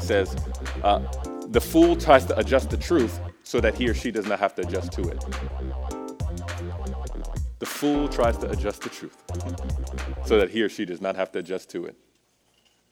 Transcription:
0.00 0.23 F2 loud
0.08 closed hi-hat medium
0.26 0.81 C2 medium
0.26 closed hi-hat soft
0.37 kick loud
0.37 cross-stick medium
0.37 open hi-hat medium
0.55 closed hi-hat medium
0.67 clap loud
0.67 closed hi-hat medium
0.84 1.23 C2 loud
1.13 closed hi-hat medium
1.25 1.44 C4 medium
1.25 1.44 D4 medium
1.25 1.44 F4 medium
1.25 1.44 A4 medium
1.25 closed hi-hat medium
1.42 closed hi-hat soft
1.54 2.10 A#1 loud
1.54 kick loud
1.54 open hi-hat medium
1.71 closed hi-hat medium
1.83 clap loud
1.83 closed hi-hat medium
2.12 2.40 F2 medium
2.30 closed hi-hat medium
2.41 2.85 D2 medium
2.41 closed hi-hat medium
2.59 closed hi-hat soft
2.70 kick loud
2.70 cross-stick medium
2.70 open hi-hat medium
2.88 3.27 F2 loud
2.88 closed hi-hat medium
3.00 clap loud
3.00 closed hi-hat medium
3.29 cross-stick soft
3.46 closed hi-hat medium
3.58 4.02 C2 loud
3.58 3.77 D4 medium
3.58 3.77 D#4 medium
3.58 3.77 G4 medium
3.58 3.77 A#4 loud
3.58 kick loud
3.58 closed hi-hat medium
3.76 closed hi-hat soft
3.87 kick loud
3.87 open hi-hat medium
4.05 closed hi-hat medium
4.16 closed hi-hat medium
4.25 clap loud
4.63 4.89 F2 loud
4.63 closed hi-hat medium
4.75 closed hi-hat medium
4.92 5.47 C2 medium
4.92 closed hi-hat soft
5.04 kick loud
5.04 cross-stick medium
5.04 open hi-hat medium
5.21 closed hi-hat medium
5.33 clap loud
5.33 closed hi-hat medium
5.50 5.89 C2 medium
5.91 6.10 C4 medium
5.91 6.10 D#4 medium
5.91 6.10 G4 medium
5.91 6.10 A4 loud
5.91 closed hi-hat medium
6.08 closed hi-hat soft
6.20 6.76 F2 loud
6.20 kick loud
6.20 open hi-hat medium
6.38 closed hi-hat medium
6.49 clap loud
6.49 closed hi-hat medium
6.58 closed hi-hat soft
6.78 7.06 C2 medium
6.87 closed hi-hat soft
7.07 7.35 D#1 medium
7.07 closed hi-hat medium
7.25 closed hi-hat soft
7.36 kick loud
7.36 cross-stick soft
7.36 open hi-hat medium
7.65 clap loud
7.65 closed hi-hat medium
7.70 clap loud
7.74 clap medium
7.78 clap medium
7.83 clap medium
7.86 clap soft
7.89 clap soft
7.92 8.22 D#1 loud
7.92 8.21 C4 loud
7.92 8.21 D#4 medium
7.92 8.21 G4 loud
7.92 8.21 A4 loud
7.92 cross-stick soft
7.92 clap soft
8.12 closed hi-hat medium
8.24 8.68 C2 loud
8.24 8.43 D4 medium
8.24 8.43 D#4 medium
8.24 8.43 G4 medium
8.24 8.43 A#4 loud
8.24 kick loud
8.24 closed hi-hat medium
8.41 closed hi-hat soft
8.53 kick loud
8.53 open hi-hat medium
8.70 closed hi-hat medium
8.82 clap loud
8.82 closed hi-hat medium
9.29 9.55 F2 medium
9.29 closed hi-hat soft
9.35 closed hi-hat soft
9.40 closed hi-hat medium
9.49 closed hi-hat soft
9.58 10.13 C2 medium
9.58 closed hi-hat soft
9.70 kick loud
9.70 cross-stick medium
9.70 open hi-hat medium
9.87 closed hi-hat medium
9.99 clap loud
9.99 closed hi-hat medium
10.16 10.46 C2 loud

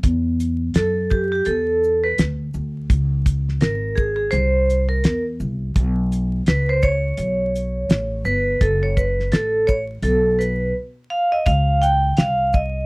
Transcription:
0.03 0.71 E2 loud
0.03 kick loud
0.03 closed hi-hat medium
0.40 closed hi-hat medium
0.40 shaker medium
0.74 1.43 F#2 medium
0.74 1.12 A4 medium
0.74 snare loud
0.74 closed hi-hat medium
1.10 1.31 G4 medium
1.10 kick medium
1.10 shaker medium
1.32 1.47 G4 medium
1.45 2.15 E2 medium
1.45 2.05 A4 medium
1.45 closed hi-hat medium
1.84 shaker soft
2.04 2.20 B4 medium
2.18 2.52 D2 medium
2.18 snare loud
2.18 closed hi-hat medium
2.54 2.88 D2 medium
2.54 shaker medium
2.90 3.58 C#2 loud
2.90 kick loud
2.90 closed hi-hat medium
3.26 kick loud
3.26 closed hi-hat medium
3.26 shaker medium
3.49 snare soft
3.61 4.29 G#1 medium
3.61 3.98 A#4 medium
3.61 snare loud
3.61 closed hi-hat medium
3.95 4.15 G#4 medium
3.95 kick medium
3.95 shaker medium
4.16 4.32 G#4 medium
4.31 5.00 C2 loud
4.31 4.85 C5 loud
4.31 closed hi-hat medium
4.70 closed hi-hat soft
4.70 shaker soft
4.89 5.22 A#4 medium
5.04 5.38 E2 medium
5.04 snare loud
5.04 closed hi-hat medium
5.40 5.74 C2 medium
5.40 shaker soft
5.76 6.43 B1 loud
5.76 kick loud
5.76 closed hi-hat medium
6.12 closed hi-hat medium
6.12 shaker medium
6.46 7.15 C#2 medium
6.46 6.70 B4 medium
6.46 snare loud
6.46 closed hi-hat medium
6.69 6.83 C5 loud
6.82 8.22 C#5 loud
6.82 kick medium
6.82 shaker medium
7.17 7.86 B1 medium
7.17 closed hi-hat medium
7.55 closed hi-hat soft
7.55 shaker soft
7.89 8.23 A1 medium
7.89 snare loud
7.89 closed hi-hat medium
8.25 8.59 G1 medium
8.25 8.62 B4 medium
8.25 shaker medium
8.61 9.29 F#1 loud
8.61 8.83 A4 medium
8.61 kick loud
8.61 closed hi-hat medium
8.83 8.89 C#5 medium
8.97 9.34 B4 medium
8.97 kick medium
8.97 shaker medium
9.20 snare soft
9.31 10.00 A1 medium
9.31 9.65 A4 medium
9.31 snare loud
9.31 closed hi-hat medium
9.67 9.84 C#5 medium
9.67 kick medium
9.67 shaker medium
10.03 10.71 B1 loud
10.03 10.40 A4 medium
10.03 closed hi-hat medium
10.39 10.72 B4 medium
10.39 closed hi-hat soft
10.39 shaker soft
11.10 11.33 F5 medium
11.32 11.47 D#5 medium
11.46 12.14 C#2 loud
11.46 11.83 F5 loud
11.46 kick loud
11.46 closed hi-hat medium
11.82 12.19 G5 medium
11.82 closed hi-hat medium
11.82 shaker medium
12.17 12.85 C2 medium
12.17 12.55 F5 medium
12.17 snare loud
12.17 closed hi-hat medium
12.53 12.85 D#5 medium
12.53 kick medium
12.53 shaker medium

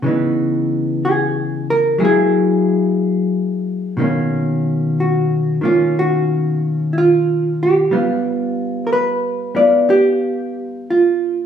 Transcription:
0.02 1.98 C#3 soft
0.02 1.98 E3 soft
0.02 1.99 B3 soft
0.07 1.99 D#4 soft
1.05 1.69 G#4 medium
1.70 2.01 A#4 medium
1.98 3.97 F#3 soft
1.98 3.97 A#3 soft
1.98 3.97 E4 soft
1.98 3.97 G#4 medium
2.05 3.62 G#4 medium
3.97 7.92 B2 soft
3.97 5.60 D#3 soft
3.97 5.62 A#3 soft
4.01 5.64 C#4 soft
5.00 5.65 F#4 medium
5.61 7.91 D#3 soft
5.61 7.92 A#3 soft
5.61 7.92 C#4 soft
5.61 5.94 F4 soft
5.99 6.93 F#4 medium
6.93 6.96 E4 soft
6.98 7.62 F4 medium
7.63 8.90 G4 medium
7.91 11.46 G3 soft
7.91 9.54 B3 soft
7.91 9.55 F4 soft
8.87 8.90 A#4 medium
8.93 9.56 B4 medium
9.55 11.46 B3 soft
9.55 11.46 F4 soft
9.55 9.89 D5 medium
9.90 10.89 G4 medium
10.90 11.46 F4 medium

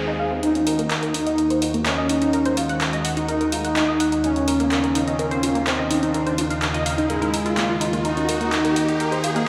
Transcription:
0.00 0.39 D#2 medium
0.00 0.39 D#3 medium
0.00 0.48 D#3 medium
0.00 0.39 G#3 medium
0.00 0.48 D#4 medium
0.00 0.39 F4 medium
0.00 0.34 G#4 loud
0.00 noise sweep medium
0.07 0.11 D#4 loud
0.19 0.23 F5 medium
0.31 0.38 C4 medium
0.43 9.49 D#2 medium
0.43 9.49 D#3 medium
0.43 2.31 A#3 medium
0.43 0.50 D#4 medium
0.43 1.77 D#4 loud
0.43 4.20 F#4 medium
0.43 closed hi-hat soft
0.43 riser medium
0.55 0.65 C#4 medium
0.55 closed hi-hat soft
0.67 0.74 A#4 medium
0.67 open hi-hat loud
0.79 0.85 A#3 loud
0.79 closed hi-hat soft
0.91 0.95 A#4 medium
0.91 clap loud
0.91 closed hi-hat soft
1.03 1.09 A#4 medium
1.03 closed hi-hat soft
1.14 1.21 D#4 medium
1.14 open hi-hat loud
1.27 1.36 D#5 medium
1.27 closed hi-hat soft
1.38 1.45 A#4 medium
1.38 closed hi-hat soft
1.50 1.60 C5 loud
1.50 closed hi-hat soft
1.62 1.66 F4 medium
1.62 open hi-hat loud
1.74 1.81 A#3 loud
1.74 closed hi-hat soft
1.86 2.48 C#4 loud
1.86 1.90 A#4 medium
1.86 clap loud
1.86 closed hi-hat soft
1.98 2.08 D#5 loud
2.09 2.16 D#4 medium
2.09 open hi-hat loud
2.22 2.31 D#4 loud
2.22 closed hi-hat soft
2.33 4.22 G#3 medium
2.33 2.40 A#4 medium
2.33 closed hi-hat soft
2.46 2.55 C5 loud
2.46 closed hi-hat soft
2.57 2.61 F4 medium
2.57 open hi-hat loud
2.69 2.73 F#5 medium
2.69 closed hi-hat soft
2.81 2.85 A#4 medium
2.81 clap loud
2.81 closed hi-hat soft
2.93 3.03 D#5 loud
2.93 closed hi-hat soft
3.05 3.12 F#5 medium
3.05 open hi-hat loud
3.17 3.27 D#4 loud
3.17 closed hi-hat soft
3.28 4.15 D#4 loud
3.28 3.35 A#4 medium
3.28 closed hi-hat soft
3.41 3.45 A#4 loud
3.41 closed hi-hat soft
3.52 3.56 F4 medium
3.52 open hi-hat loud
3.65 3.68 F#5 medium
3.65 closed hi-hat soft
3.76 3.83 D#4 loud
3.76 clap loud
3.76 closed hi-hat soft
3.88 3.98 D#5 loud
4.00 4.07 F#5 medium
4.00 open hi-hat loud
4.12 4.22 D#4 loud
4.12 closed hi-hat soft
4.24 8.01 C#3 medium
4.24 5.57 C#4 loud
4.24 4.31 D#4 medium
4.24 8.01 F4 medium
4.24 closed hi-hat soft
4.36 4.46 C#4 medium
4.36 closed hi-hat soft
4.48 4.55 A#4 medium
4.48 open hi-hat loud
4.60 4.66 A#3 loud
4.60 closed hi-hat soft
4.71 4.76 A#4 medium
4.71 clap loud
4.71 closed hi-hat soft
4.84 4.90 A#4 medium
4.84 closed hi-hat soft
4.95 5.02 D#4 medium
4.95 open hi-hat loud
5.07 5.17 D#5 medium
5.07 closed hi-hat soft
5.19 5.26 A#4 medium
5.19 closed hi-hat soft
5.31 5.41 C5 loud
5.31 closed hi-hat soft
5.43 5.47 F4 medium
5.43 open hi-hat loud
5.55 5.62 A#3 loud
5.55 closed hi-hat soft
5.67 6.29 C4 loud
5.67 5.71 A#4 medium
5.67 clap loud
5.67 closed hi-hat soft
5.79 5.89 D#5 loud
5.91 5.97 D#4 loud
5.91 open hi-hat loud
6.03 6.12 D#4 loud
6.03 closed hi-hat soft
6.14 6.21 A#4 medium
6.14 closed hi-hat soft
6.27 6.36 C5 loud
6.27 closed hi-hat soft
6.38 6.42 F4 medium
6.38 open hi-hat loud
6.50 6.54 F5 medium
6.50 closed hi-hat soft
6.62 6.66 A#4 medium
6.62 clap loud
6.62 closed hi-hat soft
6.74 6.84 D#5 loud
6.74 closed hi-hat soft
6.86 6.93 F5 medium
6.86 open hi-hat loud
6.98 7.08 D#4 loud
6.98 closed hi-hat soft
7.09 7.96 G#3 loud
7.09 7.16 A#4 medium
7.09 closed hi-hat soft
7.22 7.26 A#4 loud
7.22 closed hi-hat soft
7.33 7.40 D#4 medium
7.33 open hi-hat loud
7.46 7.55 F4 loud
7.46 closed hi-hat soft
7.57 7.67 A#3 loud
7.57 clap loud
7.57 closed hi-hat soft
7.69 7.73 F4 loud
7.81 7.88 D#4 medium
7.81 open hi-hat loud
7.93 8.00 A#3 medium
7.93 closed hi-hat soft
8.05 9.49 A#3 medium
8.05 9.38 D#4 loud
8.05 8.12 D#4 medium
8.05 9.49 F#4 medium
8.05 closed hi-hat soft
8.17 8.27 C#4 medium
8.17 closed hi-hat soft
8.29 8.35 A#4 medium
8.29 mid tom loud
8.29 open hi-hat loud
8.41 8.47 A#3 loud
8.41 closed hi-hat soft
8.52 8.56 A#4 medium
8.52 clap loud
8.52 closed hi-hat soft
8.65 8.71 A#4 medium
8.65 closed hi-hat soft
8.76 8.83 D#4 medium
8.76 open hi-hat loud
8.88 8.98 D#5 medium
8.88 closed hi-hat soft
9.00 9.07 A#4 medium
9.00 closed hi-hat soft
9.12 9.22 C5 loud
9.12 closed hi-hat soft
9.24 9.28 F4 medium
9.24 open hi-hat loud
9.36 9.42 A#3 loud
9.36 closed hi-hat soft

